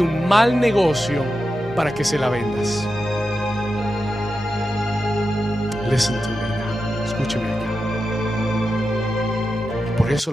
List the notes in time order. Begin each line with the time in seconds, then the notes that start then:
Already playing: C2 C3 G4 C5 D#5
0.86 A#1 A#2 G4 C5 F5
1.34 A#4 G5
1.83 G#1 G#2 F4 G#4 G#5 C6
2.33 D#6
2.82 D#4 C5 G#5
3.31 G#4
3.78 A#4 F5 F6
4.74 G#4
5.70 A1 A2 F4 C5 D5 G6
6.19 D5
6.69 C5 F6
7.17 D#6
7.66 A4 C5 D6
8.17 C5
8.69 G4 C6
9.68 A#1 A#2 F4 A#4 D5